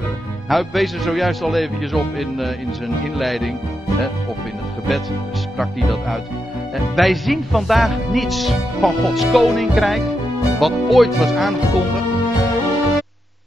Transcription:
0.01 G#1 G#2 D#3 B3 D#4 B4 G#5, taiko
0.25 G#1 G#2 D#4 B4
0.49 G#1 G#2 D#4 G#4
0.73 G#1 G#2 D#4 B4
0.96 G#1 G#2 D#4 B4
1.21 G#1 G#2 D#4 B4
1.45 G#1 G#2 D#4 G#4
1.69 G#1 G#2 D#4 B4
1.93 D#2 D#3 G3 A#3 D#4 A#4 G5
2.17 D#2 D#4 A#4
2.43 D#2 D#4 G4
2.67 D#2 D#4 A#4
2.91 D#2 D#4 A#4
3.14 D#2 D#4 A#4
3.39 D#2 D#4 G4
3.64 D#2 D#4 A#4
3.88 G1 G2 B3 D4 B4, taiko
4.12 G1 G2 D4 B4
4.36 G1 G2 D4 G4
4.61 G1 G2 D4 B4
4.85 G1 G2 D4 B4
5.09 G1 G2 D4 B4
5.33 G1 G2 D4 G4
5.57 G1 G2 D4 B4
5.82 B1 B2 F#3 D4 B4 F#5, taiko, reverse cymbal
6.06 B1 B2 D4 B4
6.30 B1 B2 D4 F#4
6.54 B1 B2 D4 B4
6.78 B1 B2 D4 B4, taiko
7.02 B1 B2 D4 B4, taiko low-mid
7.26 B1 B2 D4 F#4, taiko mid
7.50 B1 B2 D4 B4, taiko low
7.75 B1 B2 F#3 B3 D4 B4 D5 F#5, taiko, impact
7.97 B1 B2 B4 D5
8.23 B1 B2 F#4 B4
8.47 B1 B2 D5 F#5, taiko
8.71 F#3 D4 E4 B4 E5
8.97 B1 B2 F#4 B4
9.20 B1 B2 G#4 D5 F#5
9.45 B1 B2 B4 D5
9.69 B1 B2 F#3 D4 F#4 D5 F#5, taiko
9.93 B1 B2 B4 D5
10.17 B1 B2 B3 F#4 G#4 B4
10.42 B1 B2 D5 F#5, taiko
10.54 A3 A4
10.67 F#3 B3 D4 F#4 B4
10.91 B1 B2 F#4 B4
11.12 B1 B2 D4 D5 F#5
11.38 B1 B2 B4 D5
11.61 F#1 F#2 F#3 C#4 A#4 C#5 F#5, taiko
11.65 A#3
11.88 F#1 F#2 A#4 C#5
12.11 F#1 F#2 F#4 A#4
12.35 F#1 F#2 C#5 F#5, taiko
12.58 F#3 C#4 D4 D5
12.83 F#1 F#2 F#4 A#4

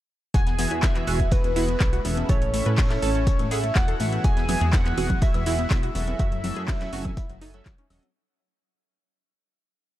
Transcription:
0.34 E1 G#3 E4 F#4 G#5, kick, closed hi-hat
0.46 B3, snare, closed hi-hat
0.59 E3 B3 F#4 G#4 E5, closed hi-hat, open hi-hat
0.71 E2 G#4, closed hi-hat
0.82 B3 E5, kick, snare, clap, closed hi-hat
0.95 E3 B3 F#4 G#4 E5, clap, closed hi-hat
1.07 E1 E3 B3 F#4 G#4 G#5, closed hi-hat, open hi-hat
1.20 B3, kick, closed hi-hat
1.31 F#4 B4, kick, closed hi-hat
1.44 E1 B3, closed hi-hat
1.55 E3 B3 E4 F#4 G#4 F#5, snare, closed hi-hat, open hi-hat
1.69 B3, closed hi-hat
1.80 B1 B3, kick, snare, clap, closed hi-hat
1.93 F#4, closed hi-hat
2.04 E1 A2 B3 C#4 E4 A4 E5, closed hi-hat, open hi-hat
2.17 B3, closed hi-hat
2.29 A1 A3 C#4 E4 A4 C#5, kick, closed hi-hat
2.42 A3, closed hi-hat
2.53 A2 A3 C#4 E4 A4 E5, closed hi-hat, open hi-hat
2.66 A2 B4, closed hi-hat
2.78 A3, kick, snare, clap, closed hi-hat, open hi-hat
2.90 A2 A3 C#4 E4 A4 E5, snare, clap, closed hi-hat
3.02 A1 A2 C#4 E4 A4 A5, closed hi-hat, open hi-hat
3.15 A3, closed hi-hat
3.27 A4, kick, closed hi-hat
3.39 A1 A3, closed hi-hat
3.51 A2 C#4 E4 G#4 A4 E5 F#5, closed hi-hat, open hi-hat
3.64 A3, closed hi-hat
3.75 E1 A3 F#5, kick, snare, clap, closed hi-hat
3.88 A4, closed hi-hat
3.99 A1 E3 A3 B3 F#4 G#4 E5, snare, closed hi-hat, open hi-hat
4.12 A3, closed hi-hat
4.24 E1 G#3 F#4 G#5, kick, closed hi-hat
4.37 B3, snare, closed hi-hat
4.48 E3 B3 F#4 G#4 E5, closed hi-hat, open hi-hat, high conga, low conga, high woodblock
4.61 E2 G#4, closed hi-hat
4.73 B3 F#5, kick, snare, clap, closed hi-hat
4.85 E3 B3 F#4 G#4 E5, clap, closed hi-hat
4.97 E1 E3 B3 F#4 G#4 G#5, closed hi-hat, open hi-hat, high conga, high woodblock
5.10 B3, kick, closed hi-hat, high conga, low conga
5.21 F#4 E5, kick, closed hi-hat
5.34 E1 B3, closed hi-hat, high woodblock
5.46 E3 B3 E4 F#4 G#4 F#5, snare, closed hi-hat, open hi-hat
5.59 B3, closed hi-hat
5.70 B1 B3, kick, snare, clap, closed hi-hat
5.83 F#4, closed hi-hat, high woodblock
5.95 E1 F#3 B3 C#4 F#4 A4 E5, closed hi-hat, open hi-hat
6.08 B3, closed hi-hat, high conga
6.19 F#1 A3 E4 F#4 E5, kick, closed hi-hat, high woodblock
6.32 F#3, closed hi-hat
6.44 F#3 C#4 F#4 A4 E5, closed hi-hat, open hi-hat, high conga, low conga
6.56 F#2 G#4, closed hi-hat
6.68 F#3, kick, snare, clap, closed hi-hat, open hi-hat, high woodblock
6.80 F#3 C#4 F#4 A4 E5, snare, clap, closed hi-hat
6.92 F#1 F#3 C#4 F#4 A4 G#5, closed hi-hat, open hi-hat, high conga
7.05 F#3, kick, closed hi-hat, high conga, low conga, high woodblock
7.17 E4, kick, closed hi-hat
7.29 F#1 F#3, closed hi-hat
7.41 F#3 C#4 D#4 F#4 A4 G#5, closed hi-hat, open hi-hat
7.54 F#3 C#4 F#4 A4 E5, closed hi-hat, high woodblock
7.65 F#1 F#3, kick, snare, clap, closed hi-hat
7.78 C#4, closed hi-hat
7.90 E1 F#3 C#4 F#4 A4 D#5, snare, closed hi-hat, open hi-hat, high woodblock
8.03 F#3, closed hi-hat, high conga

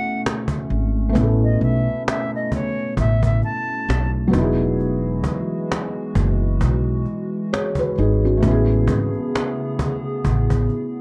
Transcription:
Already playing: B2 A3 B3 C#4 E4 G#4 A4 F#5
0.26 cajon slap
0.48 cajon bass
0.70 G#1, cajon slap
1.09 A3 B3
1.15 A1 C#4, cajon bass
1.20 E4 A4
1.43 D#5
1.61 B1 E5, cajon slap
2.08 E5, cajon slap
2.35 D#5
2.52 C#5, cajon bass
2.97 A1 E5, cajon bass
3.23 E5, cajon bass
3.42 A5, cajon slap
3.89 B1, cajon slap
4.28 F#3 B3
4.33 E1 E3 G#3 D#4 F#4, cajon bass
4.38 E4 G#4
4.80 cajon slap
5.24 cajon bass
5.72 cajon slap
6.15 F#1, cajon bass
6.61 B1, cajon bass
7.06 cajon slap
7.53 G#4 C#5, cajon slap
7.75 B4, cajon bass
7.79 F#4
7.98 G#1 D#4 G#4, cajon slap
8.25 C#4 F#4
8.37 A3 B3
8.42 A1 C#3 B3 C#4 G#4, cajon bass
8.48 E4 G#4
8.88 G#1, cajon bass
9.14 cajon slap
9.35 cajon slap
9.79 cajon bass
10.04 cajon slap
10.25 A1, cajon bass
10.50 cajon bass
10.69 cajon slap

